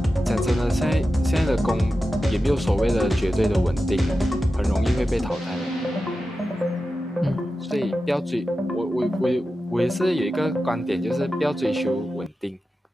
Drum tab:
HH |xxoxxxoxxxoxxxox|xxoxxxooxxoxxxox|xxoxxxoxxxoxoxox|----------------|
SD |----o-------o---|----o-------o---|----o-o-----o---|----------------|
T2 |--o-o--o-o--o-o-|-o-o--o-o--o-o--|o-o--o-o--o-o--o|----------------|
BD |o---o-o-o---o---|o---o-o-o---o---|o---o-o-o---o---|----------------|

HH |----------------|----------------|----------------|
SD |----------------|----------------|----------------|
T2 |----------------|----------------|----------------|
BD |----------------|----------------|----------------|